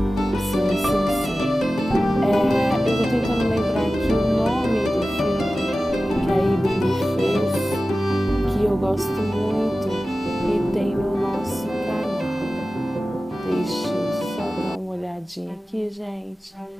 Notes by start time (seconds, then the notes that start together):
Already playing: G2 D3 G3 B3 D4
0.16 G3 B3 D4 A4
0.33 G2 B4
0.53 G3 B3 D4 D5
0.65 D5 E5
0.70 G3 B3 D4 E5
0.85 D2 D5
1.07 G3 B3 D4 F5
1.23 G3 B3 D4 E5
1.40 C3 D5
1.61 A3 C4 D#4 C5
1.78 A3 C4 D#4 A4
1.95 G2 G4
2.16 A3 C4 D#4
2.31 A3 C4 D#4 B4
2.48 A2 C5
2.69 A3 C4 E4 D5
2.86 A3 C4 E4 E5
3.03 E2 C5
3.22 A3 C4 E4 E5
3.39 A3 C4 E4 C5
3.56 E2 D5
3.76 G3 D4 E4 B4
3.93 G3 D4 E4 C5
4.10 B1 D5
4.31 G3 D4 E4
4.46 G3 D4 E4 B4
4.64 C2 C5
4.85 G3 C4 E4 D5
5.02 G3 C4 E4 E5
5.19 G1 D5
5.39 G3 C4 E4 F5
5.53 G3 C4 E4 E5 F5
5.57 E5
5.68 C5
5.72 E2 D5
5.93 G3 B3 E4 C5
6.09 G3 B3 E4 A4
6.26 B1 G4
6.46 G3 B3 E4
6.63 G3 B3 E4 A4
6.81 C2 B4
7.00 G3 C4 E4 D5
7.17 G3 C4 E4 E5
7.34 G1 D5
7.54 G3 C4 E4 C5
7.72 G3 C4 E4 A4
7.89 G2 G4
8.10 G3 B3 D4
8.28 G3 B3 D4
8.44 D2
8.65 G3 B3 D4
8.81 G3 B3 D4
8.97 G2 D3 G4
9.17 G3 B3 D4 A4
9.32 G3 B3 D4 B4
9.50 D2 D5
9.71 G3 B3 D4
9.87 G3 B3 D4 B4
10.05 F2 A4
10.26 F3 A3 C4
10.42 F3 A3 C4
10.59 C2
10.80 F3 A3 C4
10.97 F3 A3 C4
11.14 E2 G4
11.33 E3 A3 C4 A4
11.49 E3 A3 C4 B4
11.66 E2 C5
11.88 E3 A3 C4
12.03 E3 A3 C4 D5
12.20 F2 C5
12.41 F3 A3 C4
12.58 F3 A3 C4
12.75 C2
12.95 F3 A3 C4
13.12 F3 A3 C4
13.29 D2 G2 D3 G4
13.51 F3 A3 D4 A4
13.67 F3 A3 D4 B4
13.84 A1 D5
14.03 F3 A3 D4
14.21 F3 A3 D4 B4
14.38 E2 A4
14.57 E3 G3 C4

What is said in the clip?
Sim, sim, sim. É, eu estou tentando lembrar aqui o nome do filme que a Ibeli fez, que eu gosto muito e tem no nosso canal. Deixa eu só dar uma olhadinha aqui, gente,